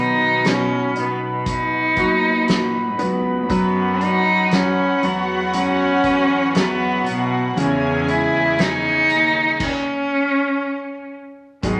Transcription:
Already playing: cello section B2, steel-string acoustic guitar B2 D#3 F#3 B3 D#4 B4, grand piano B3 F#4 B4, cello D#4, brass ensemble F#4 B4 D#5 B5
0.19 cello section B2
0.43 steel-string acoustic guitar F#3 B3 D#4 B4, grand piano F#4, snare, closed hi-hat
0.48 cello C#4
0.96 cello section B2, cello B3, grand piano D#4, closed hi-hat
1.46 cello D#4, kick, closed hi-hat
1.96 cello section A#2, steel-string acoustic guitar F#3 D#4 B4, grand piano F#4, kick, closed hi-hat
2.47 steel-string acoustic guitar F#3 D#4 B4, snare, closed hi-hat
2.98 cello section C#2, steel-string acoustic guitar F#3 B3 D#4 B4, grand piano B3, closed hi-hat
3.49 cello section F#2, steel-string acoustic guitar F#3 C#4 B4, grand piano F#3, cello B3, violin section F#4 F#5, brass ensemble C#5 F#5, kick, closed hi-hat
4.01 grand piano F#3, cello D#4, closed hi-hat
4.26 cello section F#2
4.50 steel-string acoustic guitar F#3 C#4 E4 B4, grand piano F#3, cello C#4, snare, closed hi-hat
5.03 cello section E2, grand piano F#3, cello B3, closed hi-hat
5.53 grand piano F#3, cello C#4, closed hi-hat
6.03 cello section E2, steel-string acoustic guitar E4 B4, kick, closed hi-hat
6.54 steel-string acoustic guitar F#3 C#4 E4 B4, grand piano F#3, cello B3, snare, closed hi-hat
7.05 cello section B2, steel-string acoustic guitar C#4 E4 B4, closed hi-hat
7.56 cello section E2, grand piano C#3, steel-string acoustic guitar E3 G#3 C#4 E4 G#4, brass ensemble C#4 G#4 G#5, cello C#4, violin section G#4 G#5, closed hi-hat
8.07 grand piano G#3, cello E4, closed hi-hat
8.34 cello section E2
8.57 steel-string acoustic guitar G#3 C#4 G#4, cello D#4, snare, closed hi-hat
9.10 cello section D#2, closed hi-hat
9.60 cello C#4, kick, crash
11.62 steel-string acoustic guitar G#2 D#3 F#3 B3 D#4 G#4, cello section G#2, cello B2, grand piano G#3, brass ensemble F#4 B4 D#5 G#5, kick, closed hi-hat

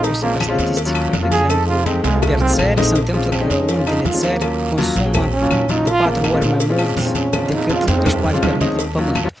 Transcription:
Already playing: upright bass A#1
0.04 trombone D#4, cowbell, high conga, low agogo, long guiro, maracas
0.21 grand piano G#3 C4 C#4 F4, trombone A#3, high conga, low agogo, maracas
0.40 cowbell, high conga, low timbale, low agogo, short guiro, claves, maracas
0.48 grand piano G#3 C4 C#4 F4
0.58 upright bass D#2, cowbell, high conga, short guiro, maracas
0.76 cowbell, high conga, low agogo, long guiro, maracas
0.85 grand piano F#3 A#3 C#4 F4
0.95 cowbell, low agogo, claves, maracas
1.13 upright bass F2, cowbell, high conga, low timbale, short guiro, maracas
1.21 grand piano F#3 A#3 C#4 F4
1.31 trombone G#4, cowbell, high conga, low agogo, short guiro, maracas
1.49 grand piano G#3 A3 C4 D#4, trombone A4, cowbell, high conga, low agogo, long guiro, claves, maracas
1.67 trombone F4, high conga, maracas
1.86 grand piano G#3 A3 C4 D#4, trombone C4, cowbell, high conga, low timbale, low agogo, short guiro, maracas
2.04 upright bass C2, trombone G#3, cowbell, high conga, high timbale, short guiro, maracas
2.13 grand piano G#3 A3 C4 F4
2.22 trombone A3, cowbell, high bongo, high conga, low conga, low timbale, low agogo, long guiro, claves, maracas
2.40 trombone C4, high conga, low timbale, maracas
2.50 grand piano G#3 A3 C4 F4
2.59 upright bass A#1, cowbell, high conga, low agogo, short guiro, claves, maracas
2.77 grand piano G#3 A3 C4 D#4, cowbell, low bongo, high conga, low timbale, short guiro, maracas
2.95 cowbell, high conga, low agogo, long guiro, maracas
3.13 grand piano G#3 C4 C#4 F4, high conga, low agogo, maracas
3.32 trombone C4, cowbell, high conga, low timbale, low agogo, short guiro, claves, maracas
3.40 grand piano G#3 C4 C#4 D#4
3.50 upright bass F2, trombone C#4, cowbell, short guiro, maracas
3.68 cowbell, high conga, low agogo, long guiro, maracas
3.77 grand piano G#3 C4 C#4 F4
3.87 trombone D#4, cowbell, high conga, low agogo, claves, maracas
4.04 upright bass D#2, trombone F4, cowbell, high conga, low timbale, short guiro, maracas
4.14 grand piano G#3 C4 C#4 F4
4.23 trombone A#3, cowbell, low agogo, short guiro, maracas
4.41 grand piano F#3 A#3 C#4 F4, cowbell, high conga, low agogo, long guiro, claves, maracas
4.59 high conga, maracas
4.77 grand piano F#3 A#3 C#4 F4, cowbell, high conga, low timbale, low agogo, short guiro, maracas
4.96 upright bass A#1, cowbell, high conga, short guiro, maracas
5.05 grand piano F#3 A#3 C#4 G#4
5.14 trombone C4, cowbell, high conga, low conga, low agogo, long guiro, claves, maracas
5.32 trombone C#4, high conga, maracas
5.41 grand piano F#3 A#3 C#4 F4
5.50 upright bass A#1, cowbell, high conga, low timbale, low agogo, short guiro, claves, maracas
5.68 grand piano F#3 A#3 C#4 F4, trombone D#4, cowbell, high conga, short guiro, maracas
5.87 trombone F4, cowbell, high conga, low agogo, long guiro, maracas
6.05 grand piano G#3 C4 C#4 F4, trombone A#3, high conga, low agogo, maracas
6.24 cowbell, high conga, low timbale, low agogo, short guiro, claves, maracas
6.33 grand piano G#3 C4 C#4 F4
6.42 upright bass A#2, cowbell, short guiro, maracas
6.60 cowbell, high conga, low agogo, long guiro, maracas
6.69 grand piano G#3 C4 C#4 F4
6.78 cowbell, high conga, low agogo, claves, maracas
6.96 upright bass A#2, trombone C4, cowbell, high conga, low timbale, short guiro, maracas
7.05 grand piano G#3 C4 C#4 F4
7.15 trombone C#4, cowbell, high conga, low agogo, short guiro, maracas
7.33 grand piano G#3 C4 C#4 F4, cowbell, high conga, high timbale, low agogo, long guiro, claves, maracas
7.45 high timbale
7.51 trombone D#4, high conga, maracas
7.58 high timbale
7.69 grand piano G#3 C4 C#4 F4, trombone F4, cowbell, high conga, high timbale, low agogo, short guiro, maracas
7.82 low timbale
7.87 upright bass F2, trombone C4, cowbell, low conga, short guiro, maracas
7.94 grand piano G#3 C4 C#4 D#4, high timbale
8.05 cowbell, low conga, low timbale, low agogo, long guiro, claves, maracas
8.19 low timbale
8.24 low conga, maracas
8.31 grand piano G#3 C4 C#4 F4, low timbale
8.42 upright bass D#2, cowbell, low conga, low timbale, low agogo, short guiro, claves, maracas
8.55 low timbale
8.60 grand piano G#3 C4 C#4 D#4, cowbell, low conga, short guiro, maracas
8.67 low timbale
8.79 cowbell, high conga, low agogo, long guiro, maracas
8.97 grand piano F#3 A#3 C#4 F4, high conga, low agogo, maracas
9.15 cowbell, high conga, low timbale, low agogo, short guiro, claves, maracas
9.24 grand piano F#3 A#3 C#4 F4

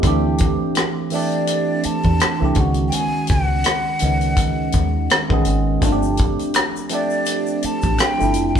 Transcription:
0.02 fingered electric bass D2, tine electric piano E3 A3 C4 D4, kick, closed hi-hat
0.07 tine electric piano G4
0.38 kick, closed hi-hat
0.75 cross-stick, closed hi-hat
1.10 tine electric piano E3 A3 C4, flute D5, open hi-hat
1.14 tine electric piano D4 G4
1.32 closed hi-hat
1.47 closed hi-hat
1.83 flute A5, muted fingered electric bass stroke, closed hi-hat
2.03 fingered electric bass E2, kick, closed hi-hat
2.20 cross-stick, closed hi-hat
2.39 fingered electric bass C2, tine electric piano E3 A3 C4
2.44 tine electric piano D4 G4
2.55 fingered electric bass C#2, tine electric piano D#3 G#3 B3, kick, closed hi-hat
2.59 tine electric piano C#4 F#4
2.74 closed hi-hat
2.88 flute G5, closed hi-hat
2.94 flute G#5
3.27 fingered electric bass C#2, flute F#5, kick, closed hi-hat
3.64 cross-stick, closed hi-hat
3.99 fingered electric bass C#2, tine electric piano D#3 G#3 B3, closed hi-hat
4.04 tine electric piano C#4 D#4
4.21 closed hi-hat
4.37 kick, closed hi-hat
4.72 fingered electric bass D#2, kick, closed hi-hat
5.10 cross-stick, closed hi-hat
5.29 fingered electric bass B1, tine electric piano D#3 G#3 B3 C#4, kick
5.34 tine electric piano G#4
5.45 fingered electric bass G#1, closed hi-hat
5.81 fingered electric bass G1, tine electric piano F3 A3 C4 D4, kick, closed hi-hat, shaker
5.86 tine electric piano F4
5.92 tine electric piano G4
6.03 shaker
6.17 kick, closed hi-hat
6.39 closed hi-hat, shaker
6.54 finger snap, cross-stick, closed hi-hat, shaker
6.76 shaker
6.89 tine electric piano F3 A3 C4 D4, closed hi-hat, shaker
6.93 tine electric piano G4, flute D5
7.10 shaker
7.25 closed hi-hat, shaker
7.46 shaker
7.62 flute A5, muted fingered electric bass stroke, closed hi-hat
7.82 fingered electric bass A1, kick, closed hi-hat, shaker
7.98 flute G5, finger snap, cross-stick, closed hi-hat, shaker
8.18 fingered electric bass G1, tine electric piano F3 A3 C4 D4, shaker
8.23 tine electric piano E4
8.34 fingered electric bass F1, closed hi-hat, shaker
8.49 flute G5
8.55 kick

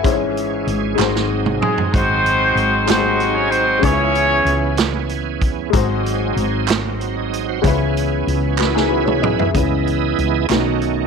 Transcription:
Already playing: grand piano B4 E5, tonewheel organ C#5
0.03 fretless electric bass G#1, grand piano G#2 G#3 C#4 E4 C5, tonewheel organ E3 G#3 C#4 G#4, kick, closed hi-hat
0.12 grand piano C#5
0.37 closed hi-hat
0.67 fretless electric bass G#1, closed hi-hat
0.95 fretless electric bass G#1, grand piano G#2 G#3 D#4 F#4, clap
1.00 tonewheel organ F#3 C4 D#4 G#4, grand piano C5, snare
1.15 snare
1.46 mid tom
1.62 horn section G#3 G#4, mid tom
1.78 floor tom
1.93 fretless electric bass G#1, horn section C4 D#4 F#4 C5, kick, closed hi-hat
2.26 closed hi-hat
2.55 fretless electric bass G#1, closed hi-hat
2.86 grand piano G#2 G#3 D#4 F#4 G4, horn section C4 C5, snare, clap, closed hi-hat
2.91 horn section D#4 F#4
2.96 grand piano G#4
3.20 closed hi-hat
3.34 horn section C#4 C#5
3.51 horn section C4 C5, closed hi-hat
3.79 grand piano C#3 G#3 C#4, horn section C#4 C#5, closed hi-hat
3.83 fretless electric bass C#2, tonewheel organ E3 B3 C#4 G#4, grand piano D#4 B4, horn section E4 G#4, kick
3.90 grand piano E4
4.15 closed hi-hat
4.45 fretless electric bass C#2, closed hi-hat
4.77 snare, clap, closed hi-hat
5.09 closed hi-hat
5.42 kick, closed hi-hat
5.70 fretless electric bass G#1, grand piano G#2 G#3 D#4 F#4, tonewheel organ F#3 C4 D#4 G#4, kick, closed hi-hat
5.76 grand piano C5
6.06 closed hi-hat
6.36 fretless electric bass G#1, closed hi-hat
6.68 snare, clap, closed hi-hat
7.00 tonewheel organ F#4 C5, closed hi-hat
7.17 tonewheel organ G#4 D#5
7.33 closed hi-hat
7.49 tonewheel organ F#4 C5
7.62 fretless electric bass C#2, grand piano C#3 G#3 C#4, tonewheel organ E3 B3 C#4 G4, kick, closed hi-hat
7.66 grand piano E4 B4, tonewheel organ G#4
7.97 closed hi-hat
8.27 fretless electric bass C#2, closed hi-hat
8.58 tonewheel organ E4 G#4 B4, grand piano F#4 B4, snare, clap
8.75 grand piano D#4 G#4, snare
8.89 grand piano F#4 B4
9.05 grand piano G#4 C#5, mid tom
9.22 grand piano G#4 D#5, mid tom
9.39 grand piano B4 E5, floor tom
9.54 fretless electric bass C#2, grand piano C#3 G#3 C#4 E4 B4, tonewheel organ E3 B3 E4 G#4 D#5, kick, closed hi-hat
9.87 closed hi-hat
10.18 fretless electric bass C#2, closed hi-hat
10.49 fretless electric bass B1, grand piano B2 A3 D#4 F#4 B4, tonewheel organ D#3 A3 C#4 D#4 F#4, snare, clap, closed hi-hat
10.82 closed hi-hat

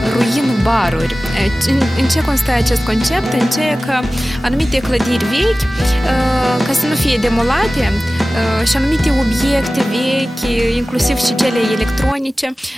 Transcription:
Already playing: tine electric piano A3 B3, muted trumpet A4
0.00 tine electric piano C3 A3, snare
0.06 tine electric piano B2
0.20 snare, ride
0.44 snare
0.60 kick, ride
0.83 detuned saw bass E1, snare
1.00 muted trumpet B4, ride
1.24 snare
1.40 detuned saw bass E2, kick, ride
1.63 detuned saw bass E2
1.80 muted trumpet C5, snare, ride
2.04 snare
2.20 detuned saw bass A1, muted trumpet A4, ride
2.59 tine electric piano C3 A3 B3, kick, ride
2.83 ride
3.00 detuned saw bass A1, snare, ride
3.19 tine electric piano C3 A3
3.24 tine electric piano B3, snare
3.40 snare, ride
3.80 ride
4.03 detuned saw bass E1, snare
4.20 ride
4.43 detuned saw bass E1
4.60 kick, open hi-hat
4.83 detuned saw bass A1, snare
4.99 detuned saw bass E2, muted trumpet G4, snare, ride
5.23 snare
5.40 detuned saw bass A1, ride
5.62 kick
5.78 tine electric piano E3 G3 B3, muted trumpet A4, kick, ride
6.03 snare
6.20 detuned saw bass A1, ride
6.38 tine electric piano E3
6.42 tine electric piano B2 G3, snare
6.60 snare, ride
6.83 snare
6.99 kick, ride
7.23 detuned saw bass E1, snare
7.39 muted trumpet B4, ride
7.63 snare
7.79 detuned saw bass E2, kick, ride
8.03 detuned saw bass E2
8.19 muted trumpet C5, snare, ride
8.43 snare
8.59 detuned saw bass A1, muted trumpet B4, ride
8.98 tine electric piano E3 G3 B3, kick, ride
9.21 ride
9.39 detuned saw bass A1, snare, ride
9.59 tine electric piano E3 G3
9.63 tine electric piano B3, snare
9.79 snare, ride
10.19 ride
10.43 detuned saw bass E1, snare
10.59 ride
10.96 tine electric piano E3 G3, kick, open hi-hat
11.04 tine electric piano B3
11.23 snare
11.40 muted trumpet G4, snare, ride
11.63 snare
11.80 detuned saw bass A1, ride
12.02 kick

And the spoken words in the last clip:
ruin baruri. Uh, în ce constă acest concept? În ce că anumite clădiri vechi, ca să nu fie demolate, și anumite obiecte vechi, inclusiv și cele electronice,